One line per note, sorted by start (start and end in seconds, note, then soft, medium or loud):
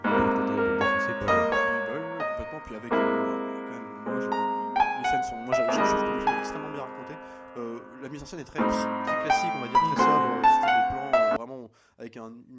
0.00 0.10 D#3 soft
0.00 0.13 F4 medium
0.00 0.11 G4 soft
0.04 2.86 G#2 medium
0.04 1.25 G3 medium
0.11 2.89 C3 medium
0.11 1.28 A#3 medium
0.57 0.79 A#4 medium
0.81 1.26 C#5 medium
1.27 2.89 G3 soft
1.27 2.90 A#3 medium
1.27 1.49 D#5 loud
1.52 2.16 C#5 medium
2.20 3.34 D#5 medium
2.91 5.76 C3 medium
2.91 4.05 G#3 medium
2.91 5.77 A#3 medium
2.91 5.78 E4 medium
4.06 5.75 G#3 soft
4.06 5.76 C4 soft
4.32 4.79 A#5 medium
4.76 4.79 G5 medium
4.80 5.02 G#5 medium
5.04 5.52 F#5 medium
5.52 5.75 E5 medium
5.68 8.55 F2 medium
5.72 8.57 D#3 soft
5.77 8.58 G3 medium
5.77 8.59 G#3 medium
5.77 6.24 D#5 medium
6.27 6.40 G#5 medium
8.58 9.98 A2 medium
8.58 9.99 G3 medium
8.58 9.98 C4 medium
8.58 9.99 D#4 medium
9.07 9.28 D#5 medium
9.30 9.75 G5 medium
9.75 9.97 B5 loud
9.96 11.35 D2 medium
9.96 11.33 D3 medium
9.96 11.36 C4 medium
9.96 10.45 C6 loud
10.00 11.36 F#4 medium
10.44 10.66 A5 loud
10.63 10.69 F5 medium
10.68 11.13 F#5 medium
11.13 11.35 E5 loud
11.31 11.36 G2 medium